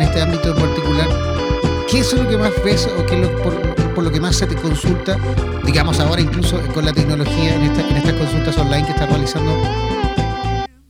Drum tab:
CC |----------------|----------------|----------------|x---------------|
HH |xxx-x-xxxxx-xxxx|x-xxxxxxxxx-x-x-|xxx-x-xxxxx-----|--xxx-xxxxx-x-x-|
SD |----o-------o---|----o-------o---|----o-------oooo|----o-------o---|
BD |o--o----o--o----|o--o----o--o----|o--o----o--o----|o--o----o--o----|

CC |----------------|
HH |xxx-xxxxxxxxxxx-|
SD |----oo------o---|
BD |o--o----o--o----|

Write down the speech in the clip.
este ámbito en particular, ¿Qué es lo que más ves o qué es lo que, por, lo que más se te consulta, digamos ahora incluso con la tecnología en, esta, en estas consultas online que estás realizando?